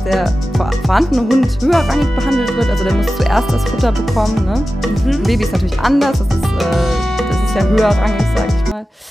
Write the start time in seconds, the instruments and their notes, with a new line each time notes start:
Already playing: log drum bass G1, analog synth pad D3 G3 B3 F#4
0.12 marimba D3 G3 B3 F#4, cross-stick, high conga, shaker
0.26 kick, low conga, shaker
0.42 high conga, shaker
0.54 log drum bass F#1, marimba D3 G3 B3 F#4, kick, high conga, shaker
0.72 cross-stick, shaker
0.84 log drum bass G1, kick, shaker
1.01 shaker
1.13 shaker
1.31 cross-stick, high conga, shaker
1.43 log drum bass G1, kick, cross-stick, shaker
1.60 shaker
1.72 log drum bass E1, marimba D3 G3 B3 E4, analog synth pad B3 E4, tenor saxophone D5, open hi-hat, high conga, low conga, shaker
1.90 tenor saxophone B4, high conga, shaker
2.02 marimba D3 G3 B3 E4, kick, shaker
2.20 high conga, shaker
2.31 shaker
2.47 marimba D3 G3 B3 E4, cross-stick, high conga, shaker
2.61 kick, low conga, shaker
2.77 high conga, shaker
2.89 marimba D3 G3 B3 E4, tenor saxophone E4, kick, high conga, shaker
3.07 tenor saxophone G4, cross-stick, shaker
3.20 kick, shaker
3.36 shaker
3.49 log drum bass G1, shaker
3.66 cross-stick, high conga, shaker
3.78 kick, shaker
3.95 marimba D3 G3 B3 E4, shaker
4.08 log drum bass F#1, cross-stick, open hi-hat, high conga, low conga, shaker
4.25 high conga, shaker
4.37 log drum bass E1, marimba D3 G3 B3 E4, kick, shaker
4.56 high conga, shaker
4.67 shaker
4.82 marimba D3 G3 B3 E4, cross-stick, high conga, shaker
4.96 kick, low conga, shaker
5.12 shaker
5.25 log drum bass E1, marimba D3 G3 B3 E4, kick, mid tom, open hi-hat, high conga, shaker
5.43 cross-stick, shaker
5.55 log drum bass E1, kick, snare, shaker
5.72 snare, shaker
5.84 shaker
6.01 snare, high conga, shaker
6.14 kick, shaker
6.30 log drum bass E1, marimba D3 G3 B3 E4, shaker
6.43 log drum bass A1, tenor saxophone G4, floor tom, low conga, shaker
6.60 tenor saxophone F#4, snare, high conga, shaker
6.72 log drum bass B1, marimba E3 A3 B3 F#4, analog synth pad E3 A3 B3 F#4, kick, crash, shaker
6.91 high conga, shaker
7.02 shaker
7.18 marimba E3 A3 B3 F#4, cross-stick, high conga, shaker
7.32 kick, low conga, shaker
7.48 high conga, shaker
7.60 marimba E3 A3 B3 F#4, tenor saxophone D4, kick, high conga, shaker
7.78 tenor saxophone E4, cross-stick, shaker
7.90 kick, shaker
8.07 shaker
8.19 log drum bass A1, shaker
8.37 cross-stick, high conga, shaker
8.49 kick, shaker
8.66 marimba E3 A3 B3 F#4, shaker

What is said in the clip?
der vor- vorhandene Hund höherrangig behandelt wird. Also der muss zuerst das Futter bekommen. Ne? Mhm. Ein Baby ist natürlich anders, das ist, äh, das ist ja höherrangig, sage ich mal.